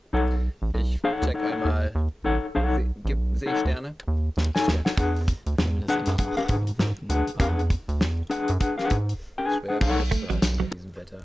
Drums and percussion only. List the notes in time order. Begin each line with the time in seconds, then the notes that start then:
4.38 snare
4.56 snare
4.68 snare
4.86 snare
4.97 kick, closed hi-hat
5.16 closed hi-hat
5.28 kick, closed hi-hat
5.47 closed hi-hat
5.58 snare
5.88 closed hi-hat
6.06 snare, closed hi-hat
6.18 kick, closed hi-hat
6.37 closed hi-hat
6.48 kick, closed hi-hat
6.67 closed hi-hat
6.79 snare
7.10 closed hi-hat
7.27 closed hi-hat
7.40 kick, closed hi-hat
7.59 closed hi-hat
7.70 kick, closed hi-hat
7.89 closed hi-hat
8.01 snare
8.31 closed hi-hat
8.48 closed hi-hat
8.61 kick, closed hi-hat
8.79 snare, closed hi-hat
8.90 kick, closed hi-hat
9.09 closed hi-hat
9.81 kick, crash, tambourine
10.00 closed hi-hat
10.12 kick, closed hi-hat, tambourine
10.30 closed hi-hat
10.42 snare, closed hi-hat, tambourine